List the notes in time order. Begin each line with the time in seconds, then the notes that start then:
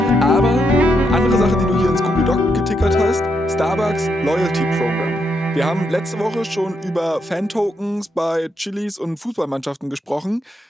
Already playing: G3 D4 G4 A4 B4 F#5 B5
0.01 B3
0.08 B1 B3
0.13 G3
0.28 A3 G4
0.38 B1 B3
0.55 C#4
0.69 E1 B3 D4 F#4 E5 D6
0.82 E4
0.90 B4
0.97 C#4
1.10 E1 B3
1.26 A3
1.31 G3
1.41 E1 G3
1.54 F#3
1.72 E1 E3 B3
1.95 G4
2.15 G1 B3
2.38 E4 G4
2.48 B1
2.80 E2 E3 E4 G4 D5 G5
2.86 G4 B4
2.94 E5